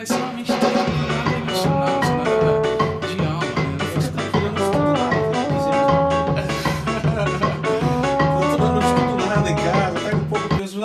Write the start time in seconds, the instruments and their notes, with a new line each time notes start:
0.10 snare
0.49 snare
0.62 snare
0.74 snare
0.87 fingered electric bass D2, kick, crash
1.09 clean electric guitar B3 F#4 A4 D5, closed hi-hat
1.26 fingered electric bass A1, kick, cross-stick
1.48 trombone F#3, clean electric guitar B3 F#4 A4 D5, closed hi-hat
1.64 fingered electric bass A1, trombone C#4, kick
1.86 clean electric guitar B3 F#4 A4 D5, closed hi-hat
2.02 fingered electric bass A#1, trombone B3, muted clean electric guitar stroke, kick, cross-stick
2.25 trombone A3, clean electric guitar B3 F#4 A4 D5, closed hi-hat
2.41 fingered electric bass B1, kick
2.63 clean electric guitar D4 F#4 A4 D5, closed hi-hat
2.79 fingered electric bass F#1, kick, cross-stick
3.02 clean electric guitar D4 F#4 A4 D5, closed hi-hat
3.19 fingered electric bass A1, kick
3.40 clean electric guitar D4 F#4 A4 D5, closed hi-hat
3.56 fingered electric bass F#1, kick, cross-stick
3.79 clean electric guitar D4 F#4 A4 D5, closed hi-hat
3.96 fingered electric bass G1, kick
4.18 clean electric guitar B3 E4 G4 D5, closed hi-hat
4.34 fingered electric bass F#1, kick, cross-stick
4.56 trombone G3, clean electric guitar B3 E4 G4 D5, closed hi-hat
4.73 fingered electric bass G1, trombone D4, kick
4.95 clean electric guitar B3 E4 G4 D5, trombone B3, closed hi-hat
5.10 fingered electric bass G#1, trombone A3, muted clean electric guitar stroke, kick, cross-stick
5.33 clean electric guitar B3 E4 G4 D5, trombone B3, closed hi-hat
5.44 trombone D4
5.50 fingered electric bass A1, trombone C#4, kick
5.72 clean electric guitar A3 E4 G4 C#5, closed hi-hat
5.88 fingered electric bass E2, kick, cross-stick
6.10 clean electric guitar A3 E4 G4 C#5, closed hi-hat
6.27 fingered electric bass C#2, kick
6.49 clean electric guitar A3 E4 G4 C#5, closed hi-hat
6.65 fingered electric bass C#2, kick, cross-stick
6.87 clean electric guitar A3 E4 G4 C#5, closed hi-hat
7.04 fingered electric bass D2, kick
7.26 clean electric guitar C#4 F#4 A4 C#5, closed hi-hat
7.42 fingered electric bass A1, kick, cross-stick
7.64 trombone A3, clean electric guitar C#4 F#4 A4 C#5, closed hi-hat
7.81 fingered electric bass C#2, trombone B3, kick
8.03 trombone C#4, clean electric guitar C#4 F#4 A4 C#5, closed hi-hat
8.19 fingered electric bass D#2, muted clean electric guitar stroke, kick, cross-stick
8.41 clean electric guitar C#4 F#4 A4 C#5, trombone D4, closed hi-hat
8.58 fingered electric bass E2, trombone B3, kick
8.81 clean electric guitar B3 E4 G#4 D5, trombone B3, closed hi-hat
8.97 fingered electric bass B1, kick, cross-stick
9.18 trombone G#3, clean electric guitar B3 E4 G#4 D5, closed hi-hat
9.35 fingered electric bass D2, kick
9.57 clean electric guitar B3 E4 G#4 D5, closed hi-hat
9.73 fingered electric bass G#1, kick, cross-stick
9.96 clean electric guitar B3 E4 G#4 D5, closed hi-hat
10.12 fingered electric bass A1, kick
10.34 clean electric guitar A3 E4 G4 C#5, closed hi-hat
10.51 fingered electric bass E2, kick, cross-stick